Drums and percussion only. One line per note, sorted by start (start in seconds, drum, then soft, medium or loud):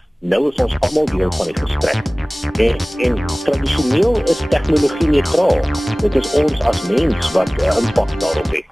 0.58 kick loud
0.58 closed hi-hat medium
0.83 open hi-hat loud
0.95 closed hi-hat medium
1.08 kick loud
1.08 closed hi-hat medium
1.32 open hi-hat loud
1.44 closed hi-hat medium
1.57 kick loud
1.57 closed hi-hat medium
1.81 open hi-hat loud
1.94 closed hi-hat soft
2.06 kick loud
2.06 closed hi-hat medium
2.30 open hi-hat loud
2.55 kick loud
2.55 closed hi-hat medium
2.80 open hi-hat loud
2.92 closed hi-hat soft
3.04 kick loud
3.04 closed hi-hat medium
3.29 open hi-hat loud
3.41 closed hi-hat soft
3.53 kick loud
3.53 closed hi-hat medium
3.66 open hi-hat medium
3.78 open hi-hat loud
3.90 closed hi-hat soft
4.03 kick loud
4.03 closed hi-hat medium
4.15 closed hi-hat soft
4.27 open hi-hat loud
4.40 closed hi-hat soft
4.52 kick loud
4.52 closed hi-hat medium
4.76 open hi-hat loud
4.89 closed hi-hat soft
5.01 kick loud
5.01 closed hi-hat medium
5.25 open hi-hat loud
5.38 closed hi-hat soft
5.50 kick loud
5.50 closed hi-hat medium
5.75 open hi-hat loud
5.87 closed hi-hat soft
5.99 kick loud
5.99 closed hi-hat medium
6.24 open hi-hat loud
6.36 closed hi-hat soft
6.48 kick loud
6.48 closed hi-hat medium
6.73 open hi-hat loud
6.85 closed hi-hat soft
6.98 kick loud
6.98 closed hi-hat medium
7.22 open hi-hat loud
7.35 closed hi-hat soft
7.47 kick loud
7.47 closed hi-hat medium
7.59 open hi-hat medium
7.71 open hi-hat loud
7.96 kick loud
7.96 closed hi-hat medium
8.08 closed hi-hat soft
8.21 open hi-hat loud
8.33 closed hi-hat soft
8.45 kick loud
8.45 closed hi-hat medium